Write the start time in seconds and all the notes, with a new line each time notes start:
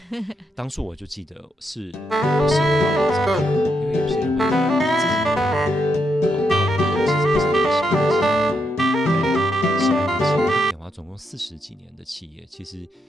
1.94 G2
2.11 A3
2.22 D3 G3 B3 G4
2.39 D4
2.51 D3 E4
2.80 D3 G3 B3 G4
2.97 B3 D4 G4
3.09 G2 B3
3.26 G3
3.38 D3 G3 B3 G4
3.54 B3 G4
3.65 D3
3.94 D3 G3 B3 G4
4.10 B3 G4
4.22 C3
4.40 A3
4.49 E3 G3 B3 C4 E4
4.68 C4 D4 E4
4.80 B2 E4
5.09 A2
5.25 D4
5.36 G2 B3
5.53 D3
5.66 D3 G3 B3 G4
5.94 D3
6.22 D3 G3 B3 G4
6.38 B3 G4
6.50 G2 G4
6.68 A#4
6.78 D3 G3 B3 G4
6.95 B3 G4 A#4
7.06 D3 F4
7.25 G4
7.34 D3 G3 B3 F4 G4
7.52 B3 G4
7.64 G2 D4
7.82 F4
7.91 D3 G3 B3 D4 G4
8.08 B3 F4 G4
8.21 A2 D4
8.49 B2
8.77 C3 G4
8.94 A#4
9.05 E3 G3 C4 E4 G4
9.23 C4 E4 A#4
9.35 G2 G4
9.52 G4
9.62 E3 G3 C4 E4 G4
9.79 C4 E4 G4
9.91 G2 D4
10.08 F4
10.19 D3 G3 B3 D4 G4
10.36 B3 F4 G4
10.47 A2 G4